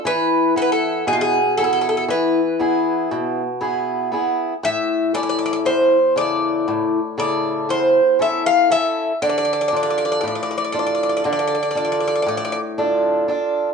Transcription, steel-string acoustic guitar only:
\new Staff \with { instrumentName = "Steel-string acoustic guitar" } { \time 9/8 \tempo 4. = 39 e8 <b e' b'>8 b,8 <b e' gis'>8 e8 <b e' gis'>8 b,8 <b e' gis'>8 <b e' gis'>8 | a,8 <cis' e' a'>8 e,8 <cis e' a'>8 a,8 <cis e' a'>8 e,8 <cis' e' a'>8 <cis' e' a'>8 | d8 <d' f' a'>8 a,8 <d' f' a'>8 d8 <d' f' a'>8 a,8 <d' f' a'>8 <d' f' a'>8 | }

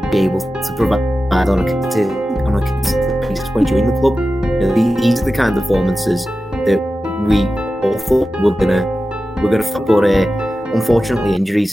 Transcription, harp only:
\new Staff \with { instrumentName = "Harp" } { \time 11/8 \key a \minor \tempo 4 = 116 c'4 aes'8 c'4 f'8 c'8 aes'8 c'4 aes'8 | c'4 aes'8 c'4 f'8 c'8 aes'8 c'4 aes'8 | c'4 a'8 c'4 e'8 c'8 a'8 c'4 gis'8 | c'4 a'8 c'4 e'8 c'8 a'8 c'4 gis'8 | }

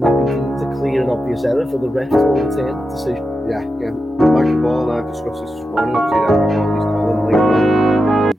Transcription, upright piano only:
\new Staff \with { instrumentName = "Upright piano" } { \time 6/8 \key des \major \tempo 4. = 58 << { r2. | r2. | r2 r16 <aes'' f'''>16 <f'' des'''>16 <des'' bes''>16~ | <des'' bes''>16 r2 r8. | } \\ { <des, des f' aes' bes' des'' aes''>2. | <des, des ees' aes' bes' des'' ges''>2. | <ees, ees ees' ges' bes' des'' ges''>2. | <aes,, aes, aes' des'' f''>4. <aes,, aes, ees' aes' bes' c'' ges''>4. | } >> }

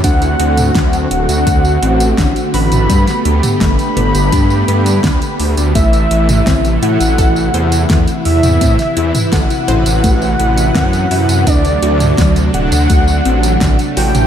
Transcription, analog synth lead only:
\new Staff \with { instrumentName = "Analog synth lead" } { \time 4/4 \key a \dorian \tempo 4 = 84 fis''4. fis''2 b''8~ | b''4 b''2. | e''4. fis''2 e''8~ | e''4 fis''2. |
d''4. fis''2 g''8 | }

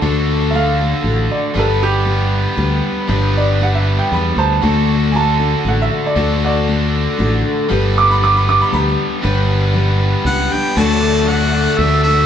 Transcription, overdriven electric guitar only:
\new Staff \with { instrumentName = "Overdriven electric guitar" } { \time 3/4 \key d \major \tempo 4 = 117 <d d' fis' a'>2. | <g b d' b'>2. | <g b d' b'>2. | <d d' fis' a'>2. |
<d d' fis' a'>2. | <g b d' b'>2. | <g b d' b'>2. | <d fis a d' fis'>8 <a d' fis'>8 <fis a d' fis'>8 <a d' fis'>4 <a d' fis'>8 | }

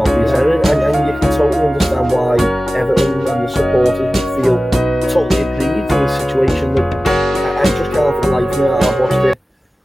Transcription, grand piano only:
<<
  \new Staff \with { instrumentName = "Grand piano" } { \time 4/4 \key des \mixolydian \tempo 4 = 103 <ees' f' aes' des''>8 <ees' f' aes' ces''>8 <ees' f' aes' des''>8 <ees' f' aes' des''>8 <ees' f' aes' des''>8 <ees' f' aes' des''>8 <ees' f' aes' des''>8 <ees' f' aes' des''>8 | <des' ges' bes' des''>8 <des' ges' bes' des''>8 <des' ges' bes' des''>8 <des' ges' bes' des''>8 <des' ges' bes' des''>8 <des' ges' bes' ees''>8 <des' ges' bes' des''>8 <des' ges' bes' ees''>8 | <ees' ges' ces'' ees''>8 <ees' ges' ces'' des''>8 <ees' ges' ces'' ees''>8 <ees' ges' ces'' ees''>8 <f' aes' ces'' des''>8 <f' aes' ces'' des''>8 <f' aes' ces'' des''>8 <f' aes' ces'' des''>8 | \key ges \lydian <ges' aes' bes' des''>8 <ges' aes' bes' des''>8 <ges' aes' bes' c''>8 <ges' aes' bes' des''>8 <ges' aes' bes' c''>8 <ges' aes' bes' des''>8 <ges' aes' bes' c''>8 <ges' aes' bes' des''>8 | }
  \new Staff \with { instrumentName = "Grand piano" } { \clef bass \time 4/4 \key des \mixolydian des4. r2 r8 | r1 | ces4. r8 des4. r8 | \key ges \lydian r1 | }
>>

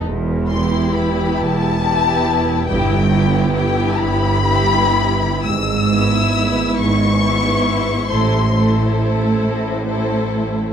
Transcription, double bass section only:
\new Staff \with { instrumentName = "Double bass section" } { \clef bass \time 6/8 \key e \minor \tempo 4. = 45 e,,4. e,,4. | g,,4. g,,4. | \key e \major gis,,4. gis,,4. | a,,4. a,,4. | }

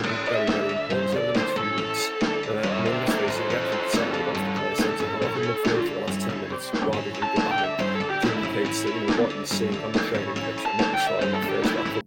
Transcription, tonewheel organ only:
\new Staff \with { instrumentName = "Tonewheel organ" } { \time 4/4 \key a \mixolydian \tempo 4 = 140 <a cis' e' a'>4 <a d' a' d''>4 <cis' e' a' cis''>8 <a d' a' d''>4 <cis' e' a' cis''>8~ | <cis' e' a' cis''>4 <a d' a' d''>4 <cis' e' a' cis''>8 <a d' a' d''>4 <cis' e' a' cis''>8~ | <cis' e' a' cis''>4 <a d' a' d''>4 <cis' e' a' cis''>8 <a d' a' d''>4 <cis' e' a' cis''>8~ | <cis' e' a' cis''>4 <a d' a' d''>4 <cis' e' a' cis''>8 <cis' e' a' cis''>8 <g c' g' c''>4 |
<cis' e' a' cis''>4 <a d' a' d''>4 <cis' e' a' cis''>8 <a d' a' d''>4 <cis' e' a' cis''>8~ | <cis' e' a' cis''>4 <a d' a' d''>4 <cis' e' a' cis''>8 <a d' a' d''>4 <cis' e' a' cis''>8~ | <cis' e' a' cis''>4 <a d' a' d''>4 <cis' e' a' cis''>8 <a d' a' d''>4 <cis' e' a' cis''>8 | }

